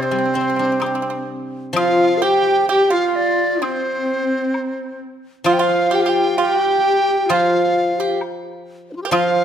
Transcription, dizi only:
0.00 1.29 C5 medium
1.75 2.25 F5 medium
2.23 2.69 G5 medium
2.69 2.92 G5 medium
2.90 3.08 F5 medium
3.08 3.17 F5 medium
3.16 3.64 D5 medium
3.63 5.01 C5 medium
5.47 5.55 F5 medium
5.53 5.63 G5 medium
5.61 5.97 F5 loud
5.95 6.02 G5 medium
6.01 6.10 F5 medium
6.09 6.40 G5 loud
6.42 7.35 G5 loud
7.34 8.23 F5 medium
8.90 8.96 D4 soft
8.90 8.92 C5 soft
8.96 9.02 F4 soft
9.02 9.04 G4 soft
9.02 9.07 A#4 medium
9.08 9.10 C5 medium
9.08 9.13 D5 medium
9.13 9.45 F5 loud

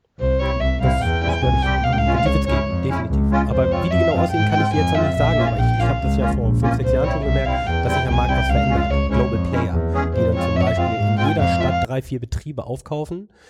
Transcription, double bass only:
0.19 0.44 C2 medium
0.60 0.73 C2 medium
0.82 0.94 C2 medium
1.02 1.27 E2 medium
1.43 1.69 C2 medium
1.86 2.11 C#2 medium
2.27 2.40 C#2 medium
2.47 2.60 C#2 medium
2.68 2.93 F2 medium
3.09 3.35 C#2 medium
3.51 3.76 F2 medium
3.92 4.05 F2 medium
4.13 4.26 F2 medium
4.34 4.59 G#2 medium
4.74 5.00 F2 medium
5.16 5.41 A#1 medium
5.57 5.70 A#1 medium
5.78 5.91 A#1 medium
5.99 6.24 C#2 medium
6.41 6.66 A#1 medium
6.82 7.07 C2 medium
7.25 7.37 C2 loud
7.45 7.58 C2 medium
7.66 7.91 E2 medium
8.07 8.32 C2 medium
8.48 8.73 C#2 medium
8.89 9.02 C#2 medium
9.10 9.23 C#2 medium
9.31 9.56 F2 medium
9.73 9.97 E2 medium
10.14 10.39 F2 medium
10.54 10.67 F2 medium
10.76 10.88 F2 medium
10.97 11.21 G#2 medium
11.37 11.62 F2 medium

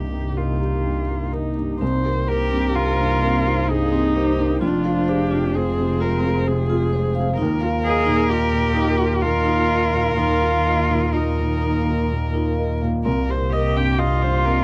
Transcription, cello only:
0.00 0.38 G4 medium
0.37 1.34 F4 soft
1.33 1.81 D#4 soft
2.30 2.77 G4 medium
2.76 3.71 F4 medium
3.69 4.62 D#4 medium
4.62 5.59 D4 medium
5.57 6.94 C4 medium
7.85 8.32 G#4 loud
8.30 9.23 G4 medium
9.21 10.16 F4 loud
10.17 11.16 F4 loud
11.14 12.11 D#4 medium
13.53 14.00 G4 medium
13.99 14.63 F4 medium

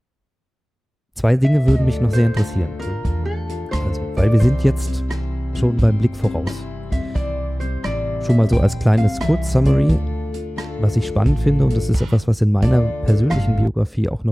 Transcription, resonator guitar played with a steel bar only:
1.44 1.69 E5 medium
1.68 1.86 D#5 medium
1.86 2.13 D5 medium
2.13 2.79 C5 medium
2.79 3.25 A#4 medium
3.25 3.74 A4 medium
3.71 4.16 C5 medium
4.17 4.39 D5 medium
4.40 5.73 C5 medium
6.92 7.16 E5 medium
7.15 7.57 D5 medium
7.60 7.85 C5 medium
7.85 8.26 D5 medium
8.29 8.52 E5 medium
8.52 8.94 G5 medium
8.98 9.20 F5 medium
9.21 9.62 E5 medium
9.66 11.91 D5 medium
12.63 13.33 D5 medium
13.30 13.68 F5 medium

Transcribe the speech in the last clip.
Zwei Dinge würden mich noch sehr interessieren. Mhm. Also, weil wir sind jetzt schon beim Blick voraus. Schon mal so als kleines Kurzsummary, was ich spannend finde, und das ist etwas, was in meiner persönlichen Biografie auch eine